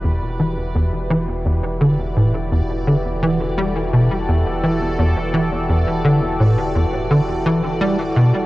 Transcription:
<<
  \new Staff \with { instrumentName = "Synth texture" } { \time 4/4 \key e \minor \tempo 4 = 85 d''1~ | d''1~ | d''1 | }
  \new Staff \with { instrumentName = "Analog synth pad" } { \time 4/4 \key e \minor << { b'1 | a'1~ | a'1 | } \\ { <e e' fis' g'>1~ | <e e' fis' g'>1~ | <e e' fis' g'>1 | } >> }
  \new Staff \with { instrumentName = "Analog synth bass" } { \clef bass \time 4/4 \key e \minor e,8 e8 e,8 e8 e,8 d8 a,8 e,8 | d8 e8 g8 b,8 e,8 e8 e,8 e8 | e,8 d8 a,8 e,8 d8 e8 g8 b,8 | }
  \new Staff \with { instrumentName = "Sub bass" } { \clef bass \time 4/4 \key e \minor e,,1~ | e,,1~ | e,,1 | }
>>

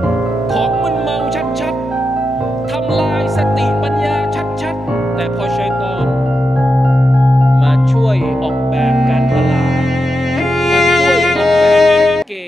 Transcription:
<<
  \new Staff \with { instrumentName = "Harp" } { \time 3/4 \key f \minor \tempo 4 = 61 <g'' c'''>16 e''16 g''16 e''16 g''16 e''16 c'''16 bes''16 g''16 e''16 c''16 e''16 | c'''16 f''16 aes''16 f''16 aes''16 f''16 c'''16 bes''16 des'''16 f''16 aes''16 f''16 | c'''16 f''16 aes''16 f''16 aes''16 f''16 c'''16 bes''16 c'''16 e''16 g''16 e''16 | r2. | }
  \new Staff \with { instrumentName = "Harp" } { \clef bass \time 3/4 \key f \minor bes,,8 bes,4 c'4 bes,8 | aes,,8 aes,4 c'8 bes,,4 | c,8 c4 c'8 c,4 | <f,, f,>4 <f' aes' f''>4 <f' aes' f''>4 | }
  \new Staff \with { instrumentName = "Cello" } { \time 3/4 \key f \minor r2. | r2. | r2 r8 bes8 | c'4 f'4 ees'4 | }
>>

